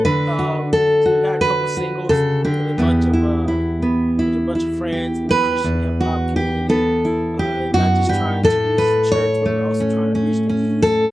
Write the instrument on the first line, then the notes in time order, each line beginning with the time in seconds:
steel-string acoustic guitar
0.05 D3 B4
0.39 F#4
0.73 A4
1.06 F#4
1.41 B4
1.77 F#4
2.09 C#3 A4
2.45 D3 G4
2.78 E2 B3 E4
3.13 E4
3.48 E4
3.82 B3
4.19 E4
4.55 E4
4.92 G4
5.29 G4 B4
5.64 E2
6.01 F#4
6.36 G4
6.69 B3 A4
7.05 E4
7.39 G4
7.74 F#2 F#4
8.09 G2 G4
8.43 A2 A4
8.78 B4
9.12 C#5
9.46 A3
9.80 C#4
10.15 C#4
10.49 C#4
10.82 A4